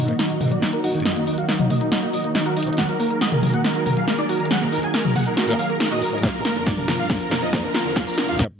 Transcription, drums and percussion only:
0.08 closed hi-hat
0.19 snare, closed hi-hat
0.30 closed hi-hat
0.41 open hi-hat, mid tom
0.52 closed hi-hat
0.62 snare, closed hi-hat
0.73 closed hi-hat
0.84 open hi-hat
0.95 closed hi-hat
1.00 closed hi-hat
1.05 snare, closed hi-hat
1.16 closed hi-hat
1.27 open hi-hat
1.38 closed hi-hat
1.49 snare, closed hi-hat
1.59 closed hi-hat, mid tom
1.70 open hi-hat, mid tom
1.81 closed hi-hat
1.92 snare, closed hi-hat
2.03 closed hi-hat
2.13 open hi-hat
2.24 closed hi-hat
2.35 snare, closed hi-hat
2.46 closed hi-hat
2.57 open hi-hat
2.67 closed hi-hat
2.73 closed hi-hat
2.78 snare, closed hi-hat
2.89 closed hi-hat
3.00 open hi-hat
3.10 closed hi-hat
3.21 snare, closed hi-hat
3.32 closed hi-hat, mid tom
3.43 open hi-hat, mid tom
3.54 closed hi-hat
3.64 snare, closed hi-hat
3.75 closed hi-hat
3.86 open hi-hat, mid tom
3.97 closed hi-hat
4.08 snare, closed hi-hat
4.18 closed hi-hat
4.29 open hi-hat
4.40 closed hi-hat
4.45 closed hi-hat
4.51 snare, closed hi-hat
4.62 closed hi-hat
4.72 open hi-hat
4.83 closed hi-hat
4.94 snare, closed hi-hat
5.05 closed hi-hat, mid tom
5.16 open hi-hat, mid tom
5.26 closed hi-hat
5.37 snare, closed hi-hat
5.48 closed hi-hat
5.59 open hi-hat
5.69 closed hi-hat
5.80 snare, closed hi-hat
5.91 closed hi-hat
6.02 open hi-hat
6.13 closed hi-hat
6.18 closed hi-hat
6.23 kick, snare, closed hi-hat
6.34 closed hi-hat
6.45 snare, open hi-hat
6.56 closed hi-hat
6.67 kick, snare, closed hi-hat
6.77 closed hi-hat, mid tom
6.88 snare, open hi-hat, mid tom
6.99 closed hi-hat
7.10 kick, snare, closed hi-hat
7.21 closed hi-hat
7.31 snare, open hi-hat, mid tom
7.42 closed hi-hat
7.53 kick, snare, closed hi-hat
7.64 closed hi-hat
7.75 snare, open hi-hat
7.85 closed hi-hat
7.91 closed hi-hat
7.96 kick, snare, closed hi-hat
8.07 closed hi-hat
8.18 snare, open hi-hat
8.28 closed hi-hat
8.39 kick, snare, closed hi-hat

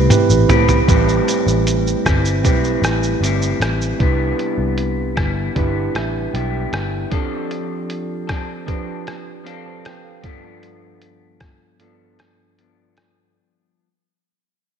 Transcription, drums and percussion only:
0.10 closed hi-hat, mid tom, shaker
0.30 shaker
0.49 closed hi-hat, floor tom, shaker
0.68 floor tom, shaker
0.88 kick, closed hi-hat, shaker
1.09 shaker
1.28 closed hi-hat, shaker
1.48 shaker
1.67 closed hi-hat, shaker
1.87 shaker
2.06 kick, cross-stick, closed hi-hat, shaker
2.25 shaker
2.45 kick, closed hi-hat, shaker
2.64 shaker
2.84 cross-stick, closed hi-hat, shaker
3.03 shaker
3.24 closed hi-hat, shaker
3.42 shaker
3.62 cross-stick, closed hi-hat, shaker
3.81 shaker
4.00 kick, closed hi-hat
4.39 closed hi-hat
4.78 closed hi-hat
5.17 kick, cross-stick, closed hi-hat
5.56 kick, closed hi-hat
5.95 cross-stick, closed hi-hat
6.35 closed hi-hat
6.73 cross-stick, closed hi-hat
7.12 kick, closed hi-hat
7.51 closed hi-hat
7.90 closed hi-hat
8.29 kick, cross-stick, closed hi-hat
8.68 kick, closed hi-hat
9.07 cross-stick, closed hi-hat
9.47 closed hi-hat
9.85 cross-stick, closed hi-hat
10.24 kick, closed hi-hat
10.63 closed hi-hat
11.02 closed hi-hat
11.40 kick, cross-stick, closed hi-hat
11.80 closed hi-hat
12.19 cross-stick, closed hi-hat
12.59 closed hi-hat
12.97 cross-stick, closed hi-hat

